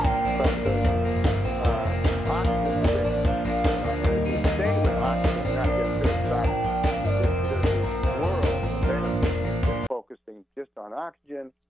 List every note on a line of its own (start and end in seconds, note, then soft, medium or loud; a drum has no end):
0.00 0.10 A1 loud
0.00 0.85 F3 medium
0.00 0.80 A#3 medium
0.00 0.25 D4 medium
0.00 0.81 D4 medium
0.00 0.81 F4 medium
0.00 3.35 F4 medium
0.00 0.82 A#4 medium
0.04 0.24 A#2 medium
0.04 0.25 F3 medium
0.04 0.25 A#3 medium
0.04 0.23 D4 loud
0.04 0.45 G5 loud
0.04 kick loud
0.04 hi-hat pedal medium
0.04 ride medium
0.24 0.59 A#1 loud
0.24 0.43 F3 soft
0.24 0.45 A#3 medium
0.24 0.35 C4 medium
0.24 0.45 D4 medium
0.24 open hi-hat medium
0.35 0.64 D4 medium
0.44 0.64 A#2 medium
0.44 0.65 F3 medium
0.44 0.64 A#3 medium
0.44 0.62 D4 medium
0.44 kick loud
0.44 snare loud
0.44 hi-hat pedal medium
0.44 ride medium
0.63 0.82 G1 medium
0.63 0.84 F3 soft
0.63 0.84 A#3 soft
0.63 0.84 D4 medium
0.63 1.41 F5 loud
0.63 open hi-hat medium
0.82 1.10 F1 loud
0.82 1.04 F2 medium
0.82 1.05 C3 medium
0.82 1.05 F3 medium
0.82 2.40 A#3 medium
0.82 1.04 A#3 medium
0.82 2.41 C4 medium
0.82 1.02 C4 medium
0.82 2.41 F4 medium
0.82 2.42 A#4 medium
0.82 kick loud
0.82 hi-hat pedal medium
0.82 ride medium
1.03 1.24 F3 medium
1.03 1.25 A#3 soft
1.03 1.24 C4 medium
1.03 open hi-hat medium
1.15 1.23 F1 medium
1.24 1.41 G1 medium
1.24 1.44 C3 medium
1.24 1.45 F3 medium
1.24 1.45 A#3 medium
1.24 1.44 C4 medium
1.24 kick loud
1.24 snare loud
1.24 hi-hat pedal medium
1.24 ride medium
1.45 1.70 A#1 medium
1.45 1.65 F3 medium
1.45 1.65 A#3 medium
1.45 1.65 C4 medium
1.45 open hi-hat medium
1.65 1.85 F2 loud
1.65 1.85 C3 loud
1.65 1.85 F3 loud
1.65 1.86 A#3 loud
1.65 1.84 C4 loud
1.65 kick loud
1.65 hi-hat pedal medium
1.65 ride medium
1.85 2.19 F1 loud
1.85 2.05 F3 medium
1.85 2.06 A#3 medium
1.85 2.05 C4 medium
1.85 open hi-hat medium
2.04 2.25 C3 medium
2.04 2.25 F3 medium
2.04 2.25 A#3 medium
2.04 2.23 C4 medium
2.04 kick loud
2.04 snare loud
2.04 hi-hat pedal medium
2.04 ride medium
2.25 2.42 A1 loud
2.25 2.44 F3 medium
2.25 2.45 A#3 medium
2.25 2.45 C4 medium
2.25 open hi-hat medium
2.44 2.70 A#1 loud
2.44 2.65 A#2 medium
2.44 2.65 F3 medium
2.44 4.01 A#3 medium
2.44 2.65 A#3 medium
2.44 4.01 D4 medium
2.44 2.63 D4 medium
2.44 4.02 F4 medium
2.44 4.02 A#4 medium
2.44 2.89 F5 loud
2.44 kick loud
2.44 hi-hat pedal medium
2.44 ride medium
2.65 2.84 F3 soft
2.65 2.84 A#3 medium
2.65 2.84 D4 medium
2.65 open hi-hat medium
2.75 2.83 A1 medium
2.83 3.02 F1 medium
2.83 3.04 A#2 medium
2.83 3.05 F3 medium
2.83 3.04 A#3 medium
2.83 3.03 D4 medium
2.83 3.25 D5 loud
2.83 kick loud
2.83 snare loud
2.83 ride medium
3.04 3.30 A1 loud
3.04 3.25 F3 soft
3.04 3.25 A#3 medium
3.04 3.24 D4 medium
3.04 open hi-hat medium
3.24 3.44 A#2 medium
3.24 3.45 F3 loud
3.24 3.45 A#3 loud
3.24 3.42 D4 medium
3.24 3.44 F5 loud
3.24 kick loud
3.24 hi-hat pedal medium
3.24 ride medium
3.44 3.79 A#1 loud
3.44 3.64 F3 medium
3.44 3.65 A#3 medium
3.44 3.64 D4 medium
3.44 3.83 F5 loud
3.44 open hi-hat medium
3.64 3.84 A#2 medium
3.64 3.85 F3 medium
3.64 3.85 A#3 medium
3.64 3.83 D4 medium
3.64 kick loud
3.64 snare loud
3.64 hi-hat pedal medium
3.64 ride medium
3.84 4.02 D2 loud
3.84 4.04 F3 soft
3.84 4.05 A#3 medium
3.84 4.04 D4 soft
3.84 3.93 F5 loud
3.84 open hi-hat medium
4.02 4.30 D#2 loud
4.02 4.24 D#3 medium
4.02 4.24 G3 medium
4.02 4.81 A#3 medium
4.02 4.25 A#3 medium
4.02 4.82 D#4 medium
4.02 4.82 G4 medium
4.02 4.83 A#4 medium
4.02 kick loud
4.02 hi-hat pedal medium
4.02 ride medium
4.06 4.23 D#4 medium
4.06 4.43 D#5 medium
4.24 4.45 G3 soft
4.24 4.45 A#3 medium
4.24 4.44 D#4 medium
4.24 open hi-hat medium
4.35 4.43 D2 medium
4.44 4.61 D#2 medium
4.44 4.64 D#3 medium
4.44 4.65 G3 medium
4.44 4.65 A#3 medium
4.44 4.64 D#4 medium
4.44 4.82 D#5 medium
4.44 kick loud
4.44 snare loud
4.44 hi-hat pedal medium
4.44 ride medium
4.64 4.82 G2 medium
4.64 4.85 A#3 medium
4.64 4.85 D#4 medium
4.64 4.88 G4 medium
4.64 open hi-hat medium
4.68 4.85 G3 soft
4.83 5.01 A#1 loud
4.83 5.04 A#2 medium
4.83 5.05 D3 medium
4.83 5.05 F3 medium
4.83 5.62 C4 medium
4.83 5.05 C4 medium
4.83 5.62 D4 medium
4.83 5.04 D4 loud
4.83 5.63 F4 medium
4.83 5.63 A#4 medium
4.83 5.41 F5 loud
4.83 kick loud
4.83 hi-hat pedal medium
4.83 ride medium
5.04 5.38 A#1 loud
5.04 5.26 F3 soft
5.04 5.25 C4 medium
5.04 5.24 D4 medium
5.04 open hi-hat medium
5.24 5.44 D3 medium
5.24 5.45 F3 medium
5.24 5.45 C4 medium
5.24 kick loud
5.24 snare loud
5.24 hi-hat pedal medium
5.24 ride medium
5.29 5.43 D4 medium
5.45 5.62 A1 loud
5.45 5.65 F3 medium
5.45 5.65 C4 medium
5.45 5.64 D4 medium
5.45 open hi-hat medium
5.63 5.90 A#1 loud
5.63 5.85 A#2 medium
5.63 5.85 F3 medium
5.63 7.20 D4 medium
5.63 7.21 F4 medium
5.63 7.21 A#4 medium
5.63 6.02 D5 medium
5.63 kick loud
5.63 closed hi-hat medium
5.68 5.85 A#3 medium
5.68 5.83 D4 medium
5.84 6.03 F3 soft
5.84 6.04 A#3 soft
5.84 6.04 D4 medium
5.84 open hi-hat medium
5.95 6.03 A1 medium
6.03 6.21 F1 medium
6.03 6.24 A#2 medium
6.03 6.24 F3 medium
6.03 6.24 A#3 medium
6.03 6.23 D4 medium
6.03 6.48 F5 loud
6.03 kick loud
6.03 snare loud
6.03 closed hi-hat medium
6.24 6.49 A1 medium
6.24 6.44 F3 soft
6.24 6.45 A#3 soft
6.24 6.44 D4 medium
6.24 open hi-hat medium
6.44 6.64 A#2 medium
6.44 6.65 F3 medium
6.44 6.64 A#3 medium
6.44 6.62 D4 medium
6.44 6.51 A#5 loud
6.44 kick loud
6.44 closed hi-hat medium
6.50 6.87 G5 loud
6.64 6.98 A#1 loud
6.64 6.84 F3 soft
6.64 6.85 A#3 medium
6.64 6.84 D4 soft
6.64 open hi-hat medium
6.83 7.04 A#2 medium
6.83 7.04 F3 medium
6.83 7.04 A#3 medium
6.83 7.03 D4 medium
6.83 6.92 G5 medium
6.83 kick loud
6.83 snare loud
6.83 closed hi-hat medium
6.91 7.08 F5 loud
7.04 7.21 G1 medium
7.04 7.24 F3 soft
7.04 7.25 A#3 soft
7.04 7.24 D4 medium
7.04 7.11 D#5 medium
7.04 open hi-hat medium
7.10 7.28 D5 medium
7.22 7.49 F1 loud
7.22 7.44 F2 medium
7.22 7.44 C3 medium
7.22 7.45 F3 medium
7.22 7.44 A#3 medium
7.22 8.80 C4 medium
7.22 7.42 C4 medium
7.22 8.81 F4 medium
7.22 8.81 A#4 medium
7.22 8.05 C5 medium
7.22 kick loud
7.22 closed hi-hat medium
7.44 7.63 F3 soft
7.44 7.64 A#3 soft
7.44 7.64 C4 medium
7.44 open hi-hat medium
7.55 7.63 F1 medium
7.63 7.81 G1 medium
7.63 7.83 C3 medium
7.63 7.84 F3 medium
7.63 7.84 A#3 medium
7.63 7.82 C4 medium
7.63 kick loud
7.63 snare loud
7.63 closed hi-hat medium
7.83 8.09 A#1 medium
7.83 8.05 F3 medium
7.83 8.05 A#3 medium
7.83 8.04 C4 medium
7.83 8.02 A#5 medium
7.83 open hi-hat medium
8.03 8.24 F2 medium
8.03 8.24 C3 loud
8.03 8.25 F3 medium
8.03 8.24 A#3 medium
8.03 8.22 C4 loud
8.03 8.41 G5 medium
8.03 kick loud
8.03 closed hi-hat medium
8.23 8.58 F1 loud
8.23 8.44 F3 medium
8.23 8.44 A#3 soft
8.23 8.43 C4 medium
8.23 open hi-hat medium
8.42 8.64 C3 medium
8.42 8.65 F3 medium
8.42 8.65 A#3 medium
8.42 8.88 C4 medium
8.42 8.81 F5 medium
8.42 kick loud
8.42 snare loud
8.42 closed hi-hat medium
8.48 8.63 C4 medium
8.63 8.80 A1 loud
8.63 8.82 F3 medium
8.63 8.84 A#3 medium
8.63 8.84 C4 medium
8.63 open hi-hat medium
8.68 8.83 F3 medium
8.81 9.09 A#1 loud
8.81 9.04 A#2 medium
8.81 9.04 F3 medium
8.81 9.87 D4 medium
8.81 9.87 F4 medium
8.81 9.62 F4 medium
8.81 9.87 A#4 medium
8.81 kick loud
8.81 closed hi-hat medium
8.86 9.05 A#3 medium
8.86 9.03 D4 loud
9.03 9.25 A#3 medium
9.03 9.24 D4 medium
9.03 open hi-hat medium
9.08 9.24 F3 soft
9.13 9.22 A1 medium
9.22 9.40 F1 medium
9.22 9.44 A#2 medium
9.22 9.45 F3 medium
9.22 9.44 A#3 medium
9.22 kick loud
9.22 snare loud
9.22 closed hi-hat medium
9.27 9.43 D4 medium
9.43 9.69 A1 medium
9.43 9.64 A#3 medium
9.43 9.64 D4 medium
9.43 open hi-hat medium
9.47 9.64 F3 medium
9.63 9.84 A#2 loud
9.63 9.84 F3 medium
9.63 9.84 A#3 medium
9.63 9.82 D4 loud
9.63 9.87 F4 medium
9.63 kick loud
9.63 closed hi-hat medium
9.83 9.87 A#1 loud
9.83 9.87 A#3 medium
9.83 9.87 D4 medium
9.83 open hi-hat medium